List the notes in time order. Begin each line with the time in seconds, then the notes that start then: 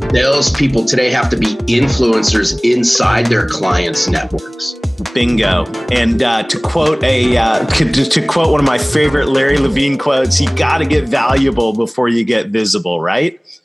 Already playing: D4 G4 A4 E5
0.02 D1 A#3 D4 F4 G4 A4 D5, closed hi-hat
0.10 G1 A#4, kick
0.24 closed hi-hat
0.32 A#3 D4 F4 G4 A4, open hi-hat
0.47 G1, kick, closed hi-hat
0.55 clap
0.69 F1, closed hi-hat
0.77 F4, open hi-hat
0.92 closed hi-hat
1.15 closed hi-hat
1.23 kick, open hi-hat
1.37 G1, closed hi-hat
1.45 F4, clap
1.60 kick, closed hi-hat
1.68 A#2 A#4, open hi-hat
1.82 F1 C4 C#4 F4 G#4 A#4, closed hi-hat
1.90 A#1, kick
2.05 F4, closed hi-hat
2.13 C4 C#4 F4 G#4 A#4 F5, open hi-hat
2.27 A#1 G4, kick, closed hi-hat
2.35 clap
2.50 G#1 G#4, closed hi-hat
2.58 open hi-hat
2.73 closed hi-hat
2.80 G4
2.95 cross-stick, closed hi-hat
3.03 A#2, kick, open hi-hat
3.18 closed hi-hat
3.26 D#4, clap
3.40 A#1, kick, closed hi-hat
3.48 open hi-hat
3.63 B3 D4 F#4 A4 C#5, closed hi-hat
3.71 B1 B3 A4, kick
3.85 closed hi-hat
3.93 B3 D4 F#4 A4 C#5, open hi-hat
4.08 B1, kick, closed hi-hat
4.16 clap
4.22 F#4
4.30 A1, closed hi-hat
4.38 E4, open hi-hat
4.53 closed hi-hat
4.75 closed hi-hat
4.83 kick, open hi-hat
4.98 B1, closed hi-hat
5.06 E4, clap
5.21 kick, closed hi-hat
5.29 F#1, open hi-hat
5.43 F#1 C4 D4 E4 F4 A4, closed hi-hat
5.51 D2 D4, kick
5.66 E4, closed hi-hat
5.74 C4 D4 E4 F4 A4, open hi-hat
5.88 D2 F4, kick, closed hi-hat
5.96 clap
6.11 C2 G4 E5, closed hi-hat
6.19 open hi-hat
6.33 closed hi-hat
6.41 F4
6.56 cross-stick, closed hi-hat
6.64 kick, open hi-hat
6.78 D2, closed hi-hat
6.86 G4, clap
7.01 kick, closed hi-hat
7.09 G2 G4, open hi-hat
7.24 D1 A#3 D4 F4 G4 A4, closed hi-hat
7.31 G1 D5, kick
7.46 closed hi-hat
7.54 A#3 D4 F4 G4 A4, open hi-hat
7.69 G1 D5, kick, closed hi-hat
7.77 clap
7.91 F1, closed hi-hat
7.99 A4, open hi-hat
8.14 closed hi-hat
8.36 closed hi-hat
8.44 kick, open hi-hat
8.59 G1, closed hi-hat
8.67 G#4, clap
8.81 kick, closed hi-hat
8.89 A#2 A#4, open hi-hat
9.04 F1 C4 C#4 F4 G#4 A#4, closed hi-hat
9.12 A#1
9.27 G#4, closed hi-hat
9.35 C4 C#4 F4 G#4 A#4, cross-stick, open hi-hat
9.47 A#1 A#4 F5, closed hi-hat
9.57 clap
9.72 G#1 C5, closed hi-hat
9.80 open hi-hat
9.94 closed hi-hat
10.02 A#4
10.17 cross-stick, closed hi-hat
10.25 F2, open hi-hat
10.39 closed hi-hat
10.47 G4, clap
10.62 closed hi-hat
10.70 open hi-hat
10.84 closed hi-hat
10.92 B1, kick
11.07 closed hi-hat
11.15 B3 D4 F#4 A4 C#5, open hi-hat
11.29 B1, kick, closed hi-hat
11.38 clap
11.52 A1, closed hi-hat
11.60 open hi-hat
11.75 closed hi-hat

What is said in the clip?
but salespeople today have to be influencers inside their clients networks Bingo. And uh, to quote a uh, to, to, quote one of my favorite Larry Levine quotes, you got to get valuable before you get visible, right?